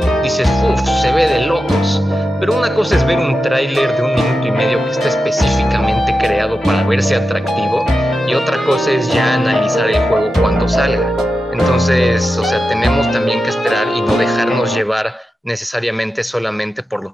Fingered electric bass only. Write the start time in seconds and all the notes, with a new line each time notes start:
Already playing: F2
0.45 C2
1.69 G2
2.93 C3
4.17 C3
5.41 C2
6.65 G2
7.88 C3
9.14 C3
10.36 A#1
11.61 F2
12.85 A#2
14.09 A#2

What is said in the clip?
dices, uff, se ve de locos. Pero una cosa es ver un tráiler de un minuto y medio que está específicamente creado para verse atractivo y otra cosa es ya analizar el juego cuando salga. Entonces, o sea, tenemos también que esperar y no dejarnos llevar necesariamente solamente por lo